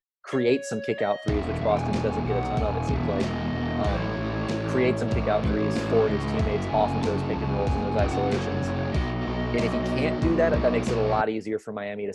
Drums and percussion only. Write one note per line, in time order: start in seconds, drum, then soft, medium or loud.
1.28 kick loud
1.28 open hi-hat medium
1.77 snare soft
1.93 snare loud
1.93 open hi-hat medium
2.43 snare soft
2.57 kick loud
2.57 open hi-hat medium
2.89 kick medium
3.20 snare loud
3.20 open hi-hat medium
3.85 kick loud
3.85 open hi-hat medium
4.48 snare loud
4.48 open hi-hat soft
5.11 kick loud
5.11 open hi-hat soft
5.44 kick medium
5.75 snare loud
5.75 open hi-hat soft
6.39 kick loud
6.39 open hi-hat medium
7.03 snare loud
7.03 open hi-hat soft
7.67 kick loud
7.67 open hi-hat medium
7.99 kick medium
8.31 snare medium
8.31 open hi-hat medium
8.94 kick loud
8.94 open hi-hat medium
9.58 snare loud
9.58 open hi-hat medium
10.22 kick medium
10.22 open hi-hat medium
10.54 kick medium
10.86 snare loud
10.86 open hi-hat soft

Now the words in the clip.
create some kick out threes, which Boston doesn't get a ton of. It seems like um, create some kick out threes for his teammates off of those pick and rolls and those isolations. And if he can't do that, that makes it a lot easier for Miami to